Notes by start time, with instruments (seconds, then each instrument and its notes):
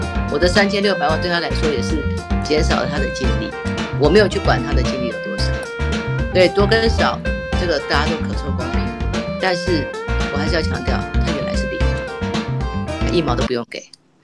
0.00 horn section G3 F4 A#4, alto saxophone F4, muted clean electric guitar stroke, muted fingered electric bass stroke, closed hi-hat, muted conga, low conga
0.15 fingered electric bass G2, clav A#3 D4 F4 C5, kick
0.28 clean electric guitar A#3, closed hi-hat
0.42 fingered electric bass G1, clean electric guitar A#3, kick
0.55 alto saxophone D5, snare, closed hi-hat, high conga
0.69 clean electric guitar G3, high conga
0.82 alto saxophone C5, muted clean electric guitar stroke, closed hi-hat
0.96 clean electric guitar F3
1.09 fingered electric bass G1, clean electric guitar G3, clav A#3 D4 F4 A4, closed hi-hat, muted conga
1.36 alto saxophone A#4, muted clean electric guitar stroke, closed hi-hat
1.50 fingered electric bass A#1, clean electric guitar A#3, clav A#3 D4 F4 A#4, snare, closed hi-hat
1.62 muted fingered electric bass stroke, snare, closed hi-hat, high conga
1.77 fingered electric bass G2
1.89 clean electric guitar A#3, kick, closed hi-hat, low conga
2.03 fingered electric bass F2, clean electric guitar G3
2.17 alto saxophone F4, muted fingered electric bass stroke, closed hi-hat, muted conga
2.30 fingered electric bass G2, clean electric guitar G3, clav A#3 D4 F4 G4, kick
2.42 muted clean electric guitar stroke, closed hi-hat, muted conga
2.57 fingered electric bass C2, clean electric guitar A#3, kick
2.69 alto saxophone D5, muted clean electric guitar stroke, snare, closed hi-hat, high conga
2.84 clean electric guitar G3, high conga
2.96 clean electric guitar G3, alto saxophone C5, kick, closed hi-hat
3.23 fingered electric bass C2, horn section A#3 A4 D5, clav A#3 D4 E4 A4, clean electric guitar C4, kick, closed hi-hat, muted conga
3.50 horn section A3 G4 C5, alto saxophone A#4, muted clean electric guitar stroke, closed hi-hat
3.64 fingered electric bass G2, clean electric guitar A#3, clav A#3 D4 E4 A#4, snare, closed hi-hat
3.77 horn section A#3 A4 D5, muted fingered electric bass stroke, snare, closed hi-hat, high conga
3.91 fingered electric bass C3, clean electric guitar A#3
4.04 horn section A3 G4 C5, muted clean electric guitar stroke, kick, closed hi-hat
4.18 fingered electric bass A#2, clean electric guitar G3, closed hi-hat
4.31 horn section G3 E4 A#4, alto saxophone E4, muted clean electric guitar stroke, muted fingered electric bass stroke, closed hi-hat, muted conga, low conga
4.45 fingered electric bass C3, clav A#3 D4 E4 A4, kick
4.57 clean electric guitar A#3, closed hi-hat
4.72 fingered electric bass C2, clean electric guitar A#3, kick
4.84 alto saxophone D5, snare, closed hi-hat, high conga
4.98 clean electric guitar G3, high conga
5.10 alto saxophone C5, muted clean electric guitar stroke, closed hi-hat
5.25 clean electric guitar G3
5.38 fingered electric bass C2, clav A#3 D4 E4 A4, clean electric guitar C4, closed hi-hat, muted conga
5.52 snare
5.64 alto saxophone A#4, muted clean electric guitar stroke, closed hi-hat
5.79 fingered electric bass D2, clean electric guitar A#3, clav A#3 D4 E4 A#4, snare, closed hi-hat
5.92 muted clean electric guitar stroke, muted fingered electric bass stroke, snare, closed hi-hat, high conga
6.07 fingered electric bass C3
6.18 clean electric guitar A#3, alto saxophone C5, kick, closed hi-hat, low conga
6.32 fingered electric bass A#2, clean electric guitar G3, alto saxophone G4
6.46 muted fingered electric bass stroke, closed hi-hat, muted conga
6.59 fingered electric bass C3, clean electric guitar G3, clav A#3 D4 E4 A4, kick
6.72 muted clean electric guitar stroke, open hi-hat, low conga
6.86 fingered electric bass E2, clean electric guitar A#3, kick
6.98 alto saxophone D5, snare, closed hi-hat, high conga
7.13 clean electric guitar A#3, high conga
7.25 clean electric guitar G3, alto saxophone C5, kick, closed hi-hat
7.40 high conga
7.52 fingered electric bass G1, clean electric guitar G3, horn section A#3 G4 D5, clav A#3 D4 F4 A4, kick, closed hi-hat, muted conga
7.78 horn section C4 A4 C5, alto saxophone A#4, muted clean electric guitar stroke, closed hi-hat
7.93 fingered electric bass D2, clean electric guitar A#3, clav A#3 D4 F4 A#4, snare
8.06 horn section A#3 G4 D5, muted fingered electric bass stroke, snare, closed hi-hat, high conga
8.20 fingered electric bass G2, clean electric guitar A#3
8.32 horn section C4 A4 C5, muted clean electric guitar stroke, kick, closed hi-hat
8.47 fingered electric bass F2, clean electric guitar G3
8.59 horn section G3 F4 A#4, alto saxophone F4, muted clean electric guitar stroke, muted fingered electric bass stroke, closed hi-hat, muted conga, low conga
8.74 fingered electric bass G2, clav A3 D4 F4 A4, kick
8.81 clav A#3
8.86 clean electric guitar A#3, closed hi-hat, muted conga
9.00 fingered electric bass G1, clean electric guitar A#3, kick
9.13 alto saxophone D5, snare, closed hi-hat, high conga
9.27 clean electric guitar G3, high conga
9.40 alto saxophone C5, muted clean electric guitar stroke, closed hi-hat
9.54 clean electric guitar F3
9.66 fingered electric bass G1, clean electric guitar G3, clav A#3 D4 F4 A#4, closed hi-hat, muted conga
9.93 alto saxophone A#4, muted clean electric guitar stroke, closed hi-hat
10.07 fingered electric bass A#1, clean electric guitar A#3, clav A#3 D4 F4 C5, snare, closed hi-hat
10.20 muted clean electric guitar stroke, muted fingered electric bass stroke, snare, closed hi-hat, high conga
10.35 fingered electric bass G2
10.47 clean electric guitar A#3, kick, closed hi-hat, low conga
10.61 fingered electric bass F2, clean electric guitar G3, closed hi-hat
10.74 alto saxophone F4, muted fingered electric bass stroke, closed hi-hat, muted conga
10.87 fingered electric bass G2, clean electric guitar G3, clav A#3 D4 F4 A4, kick
11.00 muted clean electric guitar stroke, closed hi-hat, muted conga
11.14 fingered electric bass C2, clean electric guitar A#3, kick
11.27 alto saxophone D5, muted clean electric guitar stroke, snare, closed hi-hat, high conga
11.41 clean electric guitar G3, high conga
11.54 clean electric guitar G3, alto saxophone C5, kick, closed hi-hat
11.80 fingered electric bass C2, horn section A#3 A4 D5, clav A#3 D4 E4 A4, clean electric guitar C4, kick, closed hi-hat, muted conga
11.95 snare
12.07 horn section A3 G4 C5, alto saxophone A#4, muted clean electric guitar stroke, closed hi-hat
12.21 fingered electric bass G2, clav A#3 D4 E4 A#4, clean electric guitar A#3, snare
12.33 horn section A#3 A4 D5, muted fingered electric bass stroke, snare, closed hi-hat, high conga
12.47 fingered electric bass C3, clean electric guitar A#3
12.60 horn section A3 G4 C5, muted clean electric guitar stroke, kick, closed hi-hat
12.74 fingered electric bass G2, clean electric guitar G3
12.87 horn section G3 E4 A#4, alto saxophone E4, muted clean electric guitar stroke, muted fingered electric bass stroke, closed hi-hat, muted conga, low conga
13.01 fingered electric bass A#2, clav A#3 D4 E4 C5, kick
13.13 clean electric guitar A#3, closed hi-hat, muted conga
13.27 fingered electric bass A#1, clean electric guitar A#3, kick
13.40 alto saxophone D5, snare, closed hi-hat, high conga